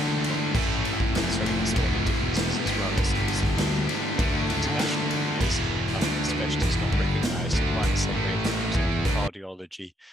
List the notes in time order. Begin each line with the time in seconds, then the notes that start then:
Already playing: D3 A3 D4 F#4
0.24 ride
0.52 A1 A2 E3 A3 C#4, kick, crash, cowbell
0.56 E4
0.85 ride
1.00 kick
1.15 F1, snare, ride, cowbell
1.46 ride
1.74 E1 E2 B2 E3 B3 E4, kick, ride, cowbell
1.79 F#4
1.91 C#2
2.07 kick, ride
2.22 E1
2.36 E1, snare, ride, cowbell
2.65 G1 G2 D3 G3 B3 D4 G4, ride
2.98 kick, ride, cowbell
3.14 snare
3.28 ride
3.43 kick, snare
3.58 D2, snare, ride, cowbell
3.87 G2 D3 G3 B3 D4 G4, ride
4.16 D2 D3 A3 D4, kick, ride, cowbell
4.21 F#4
4.34 D2
4.49 C#2, ride
4.65 D3
4.79 snare, ride, cowbell
5.11 ride
5.39 E1 E2 B2 E3, kick, crash, cowbell
5.70 cowbell
5.87 snare
6.00 D2 D3 A3 D4, snare, closed hi-hat, cowbell
6.31 cowbell
6.61 E1 E2 B2 E3, kick, closed hi-hat, cowbell
6.91 G1 G2 D3 G3, kick
7.22 E1 E2 B2, snare, closed hi-hat, cowbell
7.53 D2 D3 A3 D4, kick
7.82 G1 G2 D3 G3, kick, closed hi-hat, cowbell
8.13 A1 A2 E3 A3, cowbell
8.44 snare, closed hi-hat, cowbell
8.74 E2 E3 B3 E4, kick, cowbell
9.05 D2 D3 A3 D4, kick, closed hi-hat, cowbell